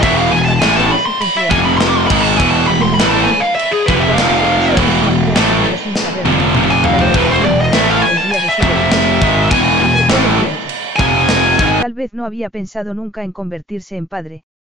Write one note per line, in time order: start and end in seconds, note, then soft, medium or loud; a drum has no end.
0.03 0.31 E1 medium
0.03 0.32 E2 medium
0.03 0.32 B2 loud
0.03 0.32 E3 loud
0.03 0.18 E5 loud
0.03 kick loud
0.03 crash medium
0.18 0.32 F5 medium
0.32 0.60 E1 medium
0.32 0.57 E2 medium
0.32 0.57 B2 medium
0.32 0.45 G#5 loud
0.45 0.60 A5 loud
0.60 0.89 A1 medium
0.60 0.91 A2 medium
0.60 0.91 E3 loud
0.60 0.91 A3 loud
0.60 0.76 G#5 medium
0.60 snare loud
0.60 crash medium
0.76 0.91 A5 loud
0.91 1.05 B5 loud
1.06 1.21 C6 loud
1.21 1.36 B5 medium
1.21 crash medium
1.37 1.51 E5 medium
1.50 2.07 F1 loud
1.50 2.09 F2 loud
1.50 2.10 C3 loud
1.50 2.10 F3 loud
1.50 1.65 G#5 medium
1.50 kick loud
1.65 1.77 B5 loud
1.77 1.88 C6 loud
1.77 snare loud
1.77 crash medium
1.89 1.98 D6 loud
1.98 2.06 C6 loud
2.07 2.38 G#1 loud
2.07 2.39 G#2 medium
2.07 2.21 B5 loud
2.07 kick loud
2.07 crash loud
2.11 2.40 D#3 loud
2.11 2.40 G#3 loud
2.22 2.37 A5 medium
2.38 2.68 E1 loud
2.38 2.69 E2 loud
2.38 2.69 B2 medium
2.38 2.69 E3 loud
2.38 2.51 G#5 loud
2.38 kick loud
2.38 crash medium
2.51 2.66 A5 loud
2.66 2.97 E1 medium
2.66 2.93 E2 medium
2.66 2.82 B5 loud
2.71 2.94 B2 medium
2.82 2.94 C6 medium
2.94 3.09 B5 loud
2.99 3.27 A1 medium
2.99 3.28 A2 loud
2.99 3.29 E3 medium
2.99 3.29 A3 loud
2.99 snare loud
2.99 crash medium
3.10 3.24 A5 loud
3.24 3.41 G#5 loud
3.40 3.55 F5 loud
3.55 3.71 E5 loud
3.59 crash medium
3.71 3.87 G#4 medium
3.86 4.16 F1 medium
3.86 4.17 F2 medium
3.86 4.17 C3 medium
3.86 4.17 F3 loud
3.86 4.01 B4 medium
3.86 kick medium
4.00 4.15 E5 medium
4.15 4.73 F1 loud
4.15 4.77 F2 medium
4.15 4.76 F5 medium
4.15 snare loud
4.15 crash medium
4.20 4.77 C3 loud
4.20 4.77 F3 medium
4.77 5.05 E1 loud
4.77 5.06 E2 loud
4.77 5.07 B2 loud
4.77 5.07 E3 loud
4.77 kick loud
4.77 crash medium
5.07 5.35 E1 medium
5.07 5.31 E2 medium
5.07 5.31 B2 medium
5.36 5.64 A1 medium
5.36 5.65 A2 loud
5.36 5.65 E3 medium
5.36 5.66 A3 loud
5.36 snare loud
5.36 crash medium
5.96 snare medium
6.25 6.53 F1 medium
6.25 6.53 F2 medium
6.25 6.54 C3 loud
6.25 6.54 F3 loud
6.25 high tom medium
6.40 high tom medium
6.55 7.10 F1 loud
6.55 7.13 F2 medium
6.55 7.13 C3 loud
6.55 7.14 F3 loud
6.55 mid tom medium
6.71 6.84 G#5 loud
6.84 6.99 F5 loud
6.84 floor tom loud
6.99 7.17 C5 medium
6.99 floor tom medium
7.14 7.42 E1 medium
7.14 7.41 E2 medium
7.14 7.42 B2 loud
7.14 7.43 E3 medium
7.14 7.30 B4 medium
7.14 kick loud
7.14 crash medium
7.30 7.44 C5 medium
7.43 7.72 E1 medium
7.43 7.67 E2 medium
7.43 7.67 B2 medium
7.43 7.58 D5 medium
7.61 7.74 D#5 medium
7.73 8.01 A1 loud
7.73 8.02 A2 medium
7.73 8.02 E3 medium
7.73 8.02 A3 loud
7.73 7.90 E5 medium
7.73 snare loud
7.73 crash medium
7.90 8.02 F5 loud
8.02 8.17 G#5 loud
8.17 8.31 A5 loud
8.31 8.46 G#5 medium
8.31 crash medium
8.49 8.57 E5 loud
8.61 9.18 F1 loud
8.61 9.21 F2 medium
8.61 9.21 C3 loud
8.61 9.21 F3 loud
8.61 9.47 E5 loud
8.61 kick loud
8.92 snare loud
8.92 crash medium
9.22 9.50 G#1 medium
9.22 9.50 G#2 medium
9.22 9.51 D#3 medium
9.22 9.51 G#3 loud
9.22 kick loud
9.51 9.79 E1 loud
9.51 9.80 E2 medium
9.51 9.80 B2 loud
9.51 9.80 E3 medium
9.51 10.07 G#5 loud
9.51 kick loud
9.51 crash medium
9.80 10.08 E1 medium
9.80 10.05 E2 medium
9.80 10.05 B2 medium
10.10 10.38 A1 medium
10.10 10.39 A2 medium
10.10 10.40 E3 loud
10.10 10.40 A3 loud
10.10 snare loud
10.10 crash medium
10.69 crash medium
10.96 11.55 F1 medium
10.96 11.58 F2 medium
10.96 11.59 C3 medium
10.96 11.83 G#5 loud
10.96 kick loud
11.01 11.59 F3 loud
11.29 snare loud
11.29 crash medium
11.59 11.83 G#1 medium
11.59 11.83 G#2 loud
11.59 11.83 D#3 loud
11.59 11.83 G#3 loud
11.59 kick loud